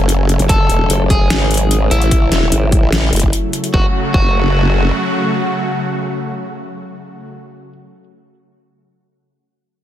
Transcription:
Already playing: supersaw synth C#3 F#3 A3 G#5, clean electric guitar A4
0.00 wobble bass F#1
0.09 closed hi-hat
0.29 closed hi-hat
0.39 wobble bass F#1, closed hi-hat
0.49 wobble bass F#1, clean electric guitar A4, kick, closed hi-hat
0.70 wobble bass E1, closed hi-hat
0.90 wobble bass F#1, closed hi-hat
1.10 clean electric guitar G#4, kick, open hi-hat
1.30 wobble bass G#1, snare, closed hi-hat
1.51 closed hi-hat
1.54 closed hi-hat
1.57 closed hi-hat
1.71 closed hi-hat
1.91 wobble bass A1, clean electric guitar E4, closed hi-hat
2.02 closed hi-hat
2.11 kick, closed hi-hat
2.32 wobble bass E1, snare, closed hi-hat
2.52 wobble bass G#1, closed hi-hat
2.72 kick, open hi-hat
2.83 wobble bass A1
2.92 snare, closed hi-hat
3.13 wobble bass F#1, closed hi-hat
3.16 closed hi-hat
3.20 kick, closed hi-hat
3.33 closed hi-hat
3.53 closed hi-hat
3.64 closed hi-hat
3.73 wobble bass F#1, supersaw synth C#3 F#3 A3 F#4, clean electric guitar F#4, kick
4.14 wobble bass F#1, clean electric guitar F#4, kick

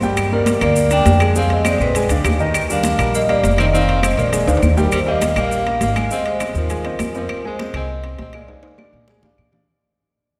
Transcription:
Already playing: upright bass G2
0.02 grand piano G3 G4 G5, high conga, maracas
0.17 high conga, high timbale, claves, maracas
0.32 tenor saxophone G3, grand piano A#3 A#4 D5, vibraphone A#4, high conga
0.46 high conga, high timbale, low timbale, maracas
0.61 upright bass D2, grand piano A#3 A#4 D5, tenor saxophone A#3, vibraphone D5, high conga, high timbale, claves, maracas
0.76 high conga, maracas
0.91 grand piano A#3 A#4 D5, tenor saxophone D4, vibraphone G5, high conga, high timbale, maracas
1.06 upright bass F2, high conga, high timbale, low timbale, maracas
1.20 grand piano G#3 G#4 G#5, high timbale, claves, maracas
1.35 grand piano G#3 G#4 G#5, tenor saxophone C4, vibraphone F5, high conga, maracas
1.50 tenor saxophone C4, vibraphone D#5, high conga, high timbale
1.65 tenor saxophone G#3, grand piano C4 C5 D#5, vibraphone D5, high conga, high timbale, low timbale, claves, maracas
1.79 upright bass A#1, tenor saxophone G#3, vibraphone B4, high conga, maracas
1.95 grand piano G#3 G#4 G#5, high conga, high timbale, maracas
2.09 upright bass D2, grand piano D4 D5 F5, high conga, high timbale, maracas
2.24 upright bass D#2, high conga, high timbale, low timbale, claves, maracas
2.40 grand piano D#3 D#4 D#5, maracas
2.54 high conga, high timbale, claves, maracas
2.69 grand piano G3 G4 A#4, tenor saxophone D4, vibraphone F5, high conga, maracas
2.83 high conga, high timbale, low timbale, maracas
2.98 upright bass A#1, grand piano G3 G4 A#4, high conga, high timbale, claves, maracas
3.14 tenor saxophone A#3, vibraphone D#5, high conga, maracas
3.29 grand piano G3 G4 A#4, tenor saxophone A#3, vibraphone D5, high conga, high timbale
3.43 upright bass F1, high conga, high timbale, low timbale, maracas
3.58 grand piano D#3 D#4 D#5, tenor saxophone C4, vibraphone D#5, high timbale, claves, maracas
3.73 grand piano D#3 D#4 D#5, tenor saxophone C4, vibraphone F5, high conga, maracas
3.88 high conga, high timbale
4.02 grand piano G#3 G#4 C5, tenor saxophone C4, vibraphone D#5, high conga, high timbale, low timbale, claves, maracas
4.17 upright bass A#1, tenor saxophone A#3, vibraphone D5, high conga, maracas
4.32 grand piano G#3 G#4 G#5, high conga, high timbale, maracas
4.47 upright bass D2, grand piano D4 D5 F5, high conga, high timbale, maracas
4.57 high timbale
4.62 upright bass D#2, high conga, claves, maracas
4.77 grand piano G3 G4 G5, tenor saxophone G3, vibraphone A#4, low timbale, maracas
4.91 upright bass D#2, tenor saxophone G3, vibraphone C5, high conga, high timbale, claves, maracas
5.06 grand piano G3 G4 G5, tenor saxophone A#3, vibraphone D#5, high conga
5.21 grand piano A#3 A#4 D#5, high conga, high timbale, low timbale, maracas
5.36 upright bass A#1, grand piano G3 G4 G5, tenor saxophone A#3, vibraphone F5, high conga, high timbale, claves, maracas
5.51 high conga, maracas
5.66 grand piano A#3 A#4 D#5, high conga, high timbale
5.81 upright bass G#1, tenor saxophone A#3, vibraphone F5, high conga, high timbale, low timbale, maracas
5.96 grand piano G#3 G#4 G#5, high conga, high timbale, claves, maracas
6.11 grand piano G#3 G#4 G#5, tenor saxophone C4, vibraphone D#5, high conga, maracas
6.25 tenor saxophone G#3, vibraphone C5, high conga, high timbale
6.40 grand piano C4 C5 D#5, high conga, high timbale, low timbale, claves, maracas
6.54 upright bass D#2, tenor saxophone F3, vibraphone A#4, high conga, maracas
6.69 grand piano G#3 G#4 G#5, high conga, high timbale, maracas
6.85 grand piano C4 C5 D#5, high conga, high timbale
6.99 upright bass F2, high conga, high timbale, low timbale, claves, maracas
7.15 tenor saxophone F3, grand piano C4 C5 D#5, vibraphone A#4, high conga, maracas
7.29 high conga, high timbale, claves
7.45 grand piano G#3 G#4 G#5, tenor saxophone G#3, vibraphone C5, high conga
7.59 grand piano C4 C5 D#5, high conga, high timbale, low timbale
7.74 upright bass C2, grand piano G#3 G#4 G#5, tenor saxophone C4, vibraphone D#5, high conga, high timbale, claves
7.89 high conga
8.04 grand piano C4 C5 D#5, high conga, high timbale
8.19 upright bass A#1, tenor saxophone C4, vibraphone D#5, high conga, high timbale, low timbale
8.33 grand piano G#3 G#4 G#5, tenor saxophone A#3, high conga, high timbale, claves
8.37 vibraphone D5
8.48 grand piano G#3 G#4 G#5, high conga, high timbale
8.63 high conga, high timbale
8.78 grand piano D4 D5 F5, high conga, low timbale, claves
8.93 upright bass A#2, high conga
9.08 grand piano G#3 G#4 G#5, high conga, low timbale
9.23 upright bass G#2, grand piano D4 D5 F5, low conga, low timbale
9.38 upright bass A#2, low conga, claves
9.52 grand piano D4 D5 F5, low conga, low timbale

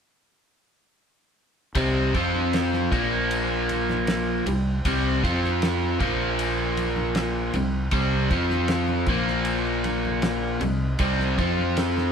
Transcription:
1.74 fingered electric bass C2, overdriven electric guitar C3 G3 C4, transistor combo organ G3 D#4 C5 D#5, kick, ride
2.14 fingered electric bass F2, overdriven electric guitar F3 C4 F4, transistor combo organ F3 C4 F5, kick, ride
2.34 high conga
2.53 snare, ride
2.73 snare, high conga
2.91 fingered electric bass A#1, overdriven electric guitar A#2 F3 A#3, transistor combo organ A#3, kick, ride, low conga
2.95 transistor combo organ A#4
3.31 ride
3.69 ride, high conga
3.89 snare, high conga, low conga
4.07 snare, ride
4.46 fingered electric bass C2, overdriven electric guitar C3 G3, transistor combo organ G3 D#4 C5 G5, ride, high conga, low conga
4.85 fingered electric bass C2, overdriven electric guitar C3 G3 C4, kick, ride
5.23 fingered electric bass F2, overdriven electric guitar F3 C4 F4, transistor combo organ F3 C4 F5, kick, ride
5.43 snare, high conga
5.62 snare, ride
5.82 high conga
5.99 fingered electric bass A#1, overdriven electric guitar A#2 F3 A#3, transistor combo organ F3 A#3 A#4, kick, ride, low conga
6.39 ride
6.77 ride, high conga
6.96 high conga, low conga
7.15 snare, ride
7.54 fingered electric bass C2, overdriven electric guitar C3 G3, transistor combo organ G3 D#4 C5 G5, ride, high conga, low conga
7.91 fingered electric bass C2, overdriven electric guitar C3 G3 C4, kick, ride
8.30 fingered electric bass F2, overdriven electric guitar F3 C4 F4, transistor combo organ F3 C4 F5, kick, ride
8.50 snare, high conga
8.68 snare, ride
8.88 high conga
9.06 fingered electric bass A#1, overdriven electric guitar A#2 F3 A#3, transistor combo organ A#3 A#4, kick, ride, low conga
9.27 snare
9.45 ride
9.84 ride, high conga
10.05 high conga, low conga
10.22 snare, ride
10.61 fingered electric bass C2, overdriven electric guitar C3 G3, transistor combo organ G3 D#4 C5 D#5, ride, high conga, low conga
10.99 fingered electric bass C2, overdriven electric guitar C3 G3 C4, kick, ride
11.20 snare
11.38 fingered electric bass F2, overdriven electric guitar F3 C4 F4, transistor combo organ F3 C4 C5 F5, kick, ride
11.58 high conga
11.77 snare, ride
11.97 snare, high conga

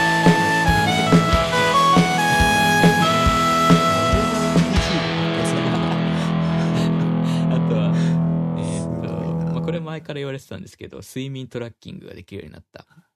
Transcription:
Already playing: overdriven electric guitar A2 E3 A3 C#4 E4, harmonica A5
0.05 open hi-hat
0.23 harmonica A5, snare, open hi-hat
0.48 open hi-hat
0.66 harmonica G#5, kick, open hi-hat
0.87 harmonica F#5
0.91 open hi-hat
1.08 harmonica E5
1.12 snare, open hi-hat
1.29 overdriven electric guitar E3 G#3 B3, kick
1.34 overdriven electric guitar E4, open hi-hat
1.52 harmonica B4, open hi-hat
1.74 harmonica C#5, open hi-hat
1.95 harmonica F#5, snare, open hi-hat
2.18 harmonica G#5, open hi-hat
2.40 kick, open hi-hat
2.63 open hi-hat
2.83 snare, open hi-hat
3.00 overdriven electric guitar E3 G#3
3.04 overdriven electric guitar B3 E4, harmonica E5, open hi-hat
3.25 kick, open hi-hat
3.48 open hi-hat
3.70 snare, open hi-hat
3.92 open hi-hat
4.12 kick, open hi-hat
4.34 open hi-hat
4.56 snare
4.74 overdriven electric guitar E3 G#3 B3 E4, kick, crash

